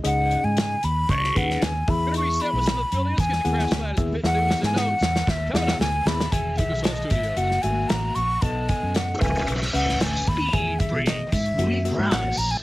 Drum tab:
HH |x-x-x-x-x-x-x-o-|x-x-x-x-x-x-x-x-|----------------|x-x-x-xxx-x-x-x-|
SD |----o----o-oo---|----o----o-oo---|o-ooo-ooo-ooo-oo|----o----o--o---|
BD |--------o-o---o-|--------o-----o-|--------o-------|o-o---o---------|

HH |x-x-x-x-x-x-x-o-|x-x-x-xxx-x-x-x-|
SD |----o----o-oo---|----o-------o---|
BD |o-o---o-------o-|o-o---o---------|